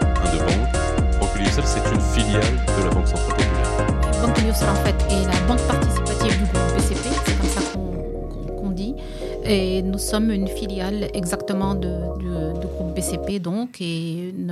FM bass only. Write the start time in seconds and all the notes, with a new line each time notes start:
0.01 D#1
0.40 D#1
0.74 D#1
1.46 G#1
1.85 G#1
1.95 G#1
2.33 G#1
2.68 G#1
3.40 G#1
3.79 G#1
3.88 C#2
4.27 C#2
4.61 C#2
5.34 C#2
5.72 C#2
5.82 A#1
6.21 A#1
6.55 A#1
7.76 D#1
9.45 G#1
11.63 C#2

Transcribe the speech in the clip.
un de banque. Banque al c'est une filiale de la Banque Centrale Populaire. Oui, Banque al en fait, est la banque participative du groupe BCP, c'est comme ça qu'on dit. Et nous sommes une filiale exactement de, du, groupe BCP, donc, et